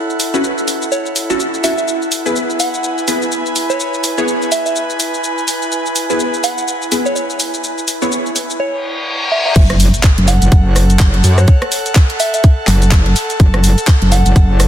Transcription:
Already playing: E4 A4 F#5
0.10 shaker
0.20 open hi-hat, shaker
0.34 C#4 E4 F#4 B4, shaker
0.44 shaker
0.58 shaker
0.68 open hi-hat, shaker
0.82 shaker
0.92 C#5, shaker
1.06 shaker
1.16 open hi-hat, shaker
1.30 C#4 E4 F#4 A4, shaker
1.40 shaker
1.54 shaker
1.64 C#4 E4 F#4 A4 E5, open hi-hat, shaker
1.78 E5, shaker
1.88 shaker
2.00 B4, shaker
2.12 open hi-hat, shaker
2.26 B3 E4 G#4 B4, shaker
2.35 G#5, shaker
2.50 shaker
2.60 F#5, open hi-hat, shaker
2.74 shaker
2.84 shaker
2.98 shaker
3.08 B3 E4 G#4 B4, open hi-hat, shaker
3.22 shaker
3.32 shaker
3.46 shaker
3.56 open hi-hat, shaker
3.70 C#5, shaker
3.80 shaker
3.94 shaker
4.04 open hi-hat, shaker
4.18 B3 E4 G#4 C#5, shaker
4.28 shaker
4.42 shaker
4.52 E5, open hi-hat, shaker
4.66 E5, shaker
4.76 shaker
4.90 shaker
5.00 open hi-hat, shaker
5.14 shaker
5.24 shaker
5.38 shaker
5.48 open hi-hat, shaker
5.62 shaker
5.72 shaker
5.86 shaker
5.96 open hi-hat, shaker
6.10 B3 E4 G#4 B4, shaker
6.20 shaker
6.34 shaker
6.44 F#5, open hi-hat, shaker
6.58 shaker
6.68 shaker
6.82 shaker
6.92 B3 E4 G#4 B4, open hi-hat, shaker
7.06 C#5, shaker
7.16 C#5, shaker
7.30 shaker
7.40 open hi-hat, shaker
7.54 shaker
7.64 shaker
7.78 shaker
7.88 open hi-hat, shaker
8.02 B3 E4 G#4 C#5, shaker
8.12 shaker
8.26 shaker
8.36 open hi-hat, shaker
8.50 shaker
8.60 C#5, reverse cymbal
9.32 E5
9.46 E5
9.56 F#1, kick, closed hi-hat, crash, impact, shaker
9.70 cross-stick, closed hi-hat
9.80 open hi-hat, shaker
9.93 A4, closed hi-hat, shaker
9.98 F#5
10.03 kick, clap, closed hi-hat, shaker
10.18 F#1, closed hi-hat
10.28 F#5, open hi-hat, shaker
10.42 F#1, closed hi-hat, shaker
10.52 F#1, kick, closed hi-hat, shaker
10.76 cross-stick, open hi-hat, shaker
10.90 closed hi-hat, shaker
10.99 F#1, kick, clap, closed hi-hat, shaker
11.14 closed hi-hat
11.24 F#2, open hi-hat, shaker
11.38 C#5, cross-stick, shaker
11.48 kick, closed hi-hat, shaker
11.62 cross-stick, closed hi-hat
11.72 open hi-hat, shaker
11.86 closed hi-hat, shaker
11.95 kick, clap, closed hi-hat, shaker
12.10 closed hi-hat
12.20 E5, open hi-hat, shaker
12.34 E5, closed hi-hat, shaker
12.44 kick, closed hi-hat, shaker
12.67 F#1, clap, open hi-hat, shaker
12.82 closed hi-hat, shaker
12.91 kick, clap, closed hi-hat, shaker
13.06 closed hi-hat
13.16 open hi-hat, shaker
13.30 closed hi-hat, shaker
13.40 F#1, kick, closed hi-hat, shaker
13.54 cross-stick, closed hi-hat
13.64 open hi-hat, shaker
13.78 closed hi-hat, shaker
13.87 kick, clap, closed hi-hat, shaker
14.02 F#1, closed hi-hat
14.12 F#5, open hi-hat, shaker
14.26 F#1, closed hi-hat, shaker
14.36 F#1, kick, closed hi-hat, shaker
14.40 E5
14.60 cross-stick, open hi-hat, shaker

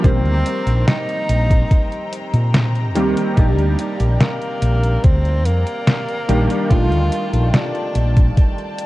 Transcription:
Already playing: G5 A#5
0.03 A#1 C3 D#3 G3 A#3 C4 G4 C5, kick, closed hi-hat
0.25 D2, closed hi-hat
0.46 closed hi-hat
0.67 A#1, closed hi-hat
0.88 D#4, snare, closed hi-hat
1.09 closed hi-hat
1.29 A#1, closed hi-hat
1.50 kick, closed hi-hat
1.71 kick, closed hi-hat
1.92 closed hi-hat
2.13 closed hi-hat
2.34 A#2, closed hi-hat
2.54 snare, closed hi-hat
2.75 closed hi-hat
2.95 D2 D#3 G3 A#3 C4 G4, closed hi-hat
3.17 closed hi-hat
3.37 A#1 G3 A#3 D4 D#4 G4 D5 G5, kick, closed hi-hat
3.58 D2, closed hi-hat
3.79 closed hi-hat
4.00 A#1, closed hi-hat
4.20 A#3, snare, closed hi-hat
4.42 closed hi-hat
4.62 A#1, closed hi-hat
4.83 closed hi-hat
5.04 D2 C4, kick, closed hi-hat
5.25 closed hi-hat
5.45 F2 A#3, closed hi-hat
5.67 closed hi-hat
5.87 snare, closed hi-hat
6.08 closed hi-hat
6.28 A#1 D#3 G3 A#3 D4 G4, closed hi-hat
6.50 closed hi-hat
6.69 A#1 D#3 G3 A3 D4 F4 A5, kick, closed hi-hat
6.92 D2, closed hi-hat
7.12 closed hi-hat
7.33 A#1, closed hi-hat
7.54 D4, snare, closed hi-hat
7.75 closed hi-hat
7.95 A#1, closed hi-hat
8.17 kick, closed hi-hat
8.37 kick, closed hi-hat
8.58 closed hi-hat
8.79 closed hi-hat

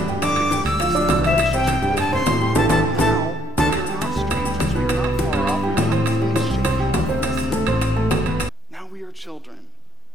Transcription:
Already playing: G2
0.07 G3 G4 G5, high conga, maracas
0.22 D3 D4 D5 D6, high bongo, high conga, high timbale, maracas
0.36 high bongo, high conga, high timbale
0.51 G3 G4 G5, high bongo, high conga, maracas
0.65 D2 E6, high bongo, high timbale, maracas
0.80 F3 F4 F5, high bongo, high timbale, maracas
0.94 D2 D4 D5 D6, high bongo, high conga, maracas
1.09 C2, high bongo, low bongo, high conga, high timbale, low timbale, maracas
1.24 E3 E4 E5, high conga, high timbale, maracas
1.38 high bongo, high conga, high timbale, maracas
1.53 C3 C4 C5 G5, high bongo, high conga, maracas
1.67 high bongo, high conga, high timbale, maracas
1.82 G2 G3 G4 G5, high bongo, high conga, maracas
1.97 A5, high bongo, high conga, low conga, high timbale, maracas
2.12 C4 C5 C6, high bongo, high conga, low conga
2.26 A2, high bongo, low bongo, high conga, high timbale, low timbale, maracas
2.40 G3 G4 G5, high conga, maracas
2.55 A1 E4 G4 A4 A5, low bongo, high conga, high timbale, maracas
2.69 A1 E4 G4 A4 A5, low bongo, high conga, high timbale, maracas
2.99 A1 E4 G4 A4 A5, low bongo, high conga, high timbale, maracas
3.58 D2 D4 F#4 A4 A5, low bongo, high conga, high timbale, maracas
3.72 high bongo, high conga, high timbale, maracas
3.86 G3 G4 G5, high bongo, high conga, maracas
4.01 B3 B4 B5, high bongo, high conga, high timbale, maracas
4.16 D2 G3 G4 G5, high bongo, high conga, maracas
4.31 B3 B4 B5, high bongo, high conga, low conga, high timbale, maracas
4.45 G3 G4 G5, high bongo, high conga, maracas
4.60 C2, high bongo, low bongo, high conga, high timbale, maracas
4.75 B2 B3 B4, high conga, maracas
4.89 B2 B3 B4, high bongo, high conga, high timbale, maracas
5.04 high bongo, high conga, high timbale
5.19 G3 G4 G5, high bongo, high conga, maracas
5.33 G2 B3 B4 B5, high bongo, high timbale, maracas
5.47 high bongo, high conga, high timbale, maracas
5.63 G3 G4 G5, high bongo, high conga
5.77 A2, high bongo, low bongo, high conga, high timbale, low timbale, maracas
5.91 C4 C5 C6, high conga, high timbale, maracas
6.06 high bongo, high conga, high timbale, maracas
6.21 G3 G4 G5, high bongo, high conga
6.36 C4 C5 C6, high bongo, high conga, high timbale, maracas
6.50 C2 G3 G4 G5, high bongo, high conga, maracas
6.65 C4 C5 C6, high bongo, high conga, low conga, high timbale, maracas
6.79 G3 G4 G5, high bongo, high conga
6.94 D2, high bongo, low bongo, high conga, high timbale, low timbale, maracas
7.08 C3 C4 C5, high conga, maracas
7.23 C3 C4 C5, high bongo, high conga, high timbale, maracas
7.37 high bongo, high conga, high timbale, maracas
7.52 A3 A4 A5, high bongo, high conga, maracas
7.67 A1 C4 C5 C6, high bongo, high timbale, maracas
7.81 high bongo, high timbale, maracas
7.96 A3 A4 A5, high bongo, high conga
8.11 G1, high bongo, low bongo, high conga, high timbale, low timbale, maracas
8.26 B3 B4 B5, high conga, high timbale, maracas
8.40 high bongo, high conga, high timbale, maracas

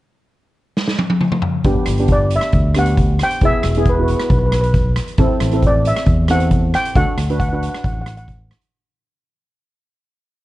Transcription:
0.77 snare
0.88 snare
0.98 high tom
1.10 high tom
1.21 mid tom
1.32 mid tom
1.42 floor tom
1.64 G1 B3 D4 G4, kick, closed hi-hat
1.86 G1, cross-stick, closed hi-hat
1.98 B3 D4 G4, closed hi-hat
2.08 kick, closed hi-hat
2.12 D5
2.31 closed hi-hat
2.36 E5
2.41 cross-stick, closed hi-hat
2.52 D2, kick, closed hi-hat
2.75 B3 D4 G4, cross-stick, closed hi-hat
2.79 F#5
2.86 closed hi-hat
2.97 kick, closed hi-hat
3.19 cross-stick, closed hi-hat
3.23 G5
3.31 closed hi-hat
3.41 E1 B3 E4 G#4, kick, closed hi-hat
3.45 E5
3.63 E1, cross-stick, closed hi-hat
3.75 B3 E4 G#4, closed hi-hat
3.85 B4, kick, closed hi-hat
3.95 B3 E4 F#4 B4
4.03 B4
4.08 B4, closed hi-hat
4.17 B4, cross-stick, closed hi-hat
4.24 B4
4.30 B1 B4, kick, closed hi-hat
4.39 B4
4.46 B4
4.52 B4, cross-stick, closed hi-hat
4.61 B4, closed hi-hat
4.74 kick, closed hi-hat
4.96 cross-stick, closed hi-hat
5.08 closed hi-hat
5.18 A1 C4 E4 A4, kick, closed hi-hat
5.40 A1, cross-stick, closed hi-hat
5.51 C4 E4 A4, closed hi-hat
5.62 kick, closed hi-hat
5.67 D5
5.85 E5, closed hi-hat
5.97 cross-stick, closed hi-hat
6.06 E2, kick, closed hi-hat
6.28 C4 E4 A4 F#5, cross-stick, closed hi-hat
6.40 closed hi-hat
6.51 kick, closed hi-hat
6.74 G5, cross-stick, closed hi-hat
6.85 closed hi-hat
6.96 D2 D4 F#4 A4 F#5, kick, closed hi-hat
7.17 D2, cross-stick, closed hi-hat
7.30 D4 F#4 B4, closed hi-hat
7.40 F#5, kick, closed hi-hat
7.49 D4 B4 F#5
7.53 F#4 F#5
7.63 F#5, closed hi-hat
7.70 F#5
7.75 F#5, cross-stick, closed hi-hat
7.84 A1 F#5, kick, closed hi-hat
7.93 F#5
8.02 F#5
8.06 F#5, cross-stick, closed hi-hat
8.17 F#5, closed hi-hat
8.28 kick, closed hi-hat
8.51 cross-stick, closed hi-hat
8.62 closed hi-hat

